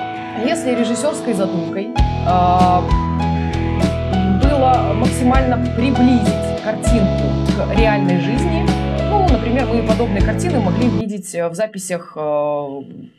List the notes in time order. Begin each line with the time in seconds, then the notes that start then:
Already playing: A2 E3 A3 B3 E4 A4 F#5
0.14 A2 E3 A3 B3 E4
0.35 F#5
0.44 B3 E4 E5
0.48 A3
0.74 A2 E3 E5
0.78 A3 B3 E4
1.06 A2 E3 A3 B3 E4
1.37 E3 A3 B3 E4
1.65 A3 B3 E4
1.96 E1 E2 B2 E3 G#3 B3 E4 G#4 G#5, kick, ride
2.00 B3 E4
2.27 E3 G#3 B3 E4, ride
2.44 E3 G#3 B3 E4
2.59 E2 B2 E3 G#3 B3 E4, snare, ride, tambourine
2.88 E2 E3 G#3 B3 E4 B5, kick, ride
2.93 E4
3.06 muted overdriven electric guitar stroke
3.19 E3 G#3 B3 E4 G#5, ride
3.35 E3 G#3 B3 E4
3.50 E1 E3 G#3 B3, ride
3.55 E4
3.65 E3 G#3 B3 E4
3.80 E2 B2 E3 G#3 B3 E4 E5, snare, ride, tambourine
4.10 E3 G#3 B3 E4 F#5, ride
4.26 muted overdriven electric guitar stroke
4.40 E2 B2 E3 G#3 B3 E4, kick, ride
4.44 E1 B3 E4 G#4 E5
4.73 E3 G#3 B3 E4, ride
4.85 E3 G#3 B3 E4
5.01 E2 B2 E3 G#3 B3 E4, ride
5.05 snare, tambourine
5.32 E1 E3 G#3 B3 E4 E5, kick, ride
5.50 muted overdriven electric guitar stroke
5.63 E3 G#3 B3 E4, ride
5.78 G#3 B3 E4
5.82 E3
5.94 E3 G#3 B3 E4 F#5, ride
6.09 E3 G#3 B3 E4
6.24 E2 B2 E3 G#3 B3 E4 E5, snare, ride, tambourine
6.55 E3 G#3 B3 E4, ride
6.72 muted overdriven electric guitar stroke
6.84 C#2 C#3 E3 G#3 E5, kick, ride
6.89 G#3 C#4 E4 G#4
7.16 G#3 C#4 E4, ride
7.31 G#3 C#4 E4
7.46 C#3 E3 G#3 C#4, snare, ride, tambourine
7.50 E4
7.76 C#3 E3 G#3 C#4 E4 G#5, kick, ride
7.81 E4
7.94 muted overdriven electric guitar stroke
8.05 E3 G#3 C#4 E4, ride
8.24 G#3 C#4 E4
8.35 C#2 E3 C#4 E4, ride
8.40 G#3 C#4 E4
8.53 G#3 C#4 E4
8.68 C#3 E3 G#3 C#4 E4 F#5, snare, ride, tambourine
8.91 D#5
8.96 E3 G#3 C#4 E4 E5, ride
9.01 E4
9.14 muted overdriven electric guitar stroke
9.28 A1 A2 E3 A3 C#4 E4 A4, kick, ride
9.58 A3 C#4 E4, ride
9.73 C#4 E4
9.77 A3
9.88 A2 E3 A3 C#4 E4, snare, ride, tambourine
9.92 E4
10.18 A1 E3 A3 C#4 E4, kick, ride
10.23 E4
10.35 muted overdriven electric guitar stroke
10.48 E3 A3 C#4 E4, ride
10.65 A3 C#4 E4
10.80 E3 A3 C#4 E4, ride
10.95 C#4 E4